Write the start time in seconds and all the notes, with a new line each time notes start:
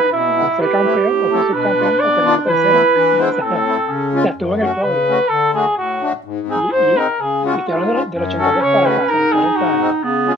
Already playing: E4
0.12 B2 E4
0.36 G#3 B3 E4
0.59 A2 G4 B4
0.84 A3 C4 E4
1.06 A2
1.31 A3 C4 E4 A4
1.53 B2 D4 B4
1.78 B3 D4 F4
2.00 B2 D5
2.24 B3 D4 F4
2.47 E3 E4 B4
2.70 A3 B3 E4
2.93 E3 D4
3.18 G#3 B3 E4 C5
3.32 B4
3.41 A2 C4 A4
3.66 A3 C4 E4
3.88 C#3 C#4
4.13 G#3 C#4 F4
4.36 F#2
4.60 A3 C#4 F#4
4.82 C#3 B4
5.08 A3 C#4 F#4
5.29 D3 A4
5.54 A3 D4 F#4 G#4
5.77 A2 F#4
6.01 A3 D4 F#4
6.24 G#2
6.47 G#3 C4 D#4 G#4
6.70 G#2 C5
6.96 G#3 C4 D#4 A#4
7.19 C#3 G#4
7.43 G#3 C#4 F4 F#4
7.67 G#2 F4
7.92 G#3 C#4 F4
8.14 F#2 C#4
8.39 A3 C#4 F#4 A4
8.61 C#3 C#5
8.85 A3 C#4 F#4 B4
9.08 G#2 D#4 A#4
9.32 G#3 C4 D#4 G#4
9.54 G#2 F#4
9.79 G#3 C4 D#4
10.01 C#3 B3
10.26 G#3 C#4 F4 G#4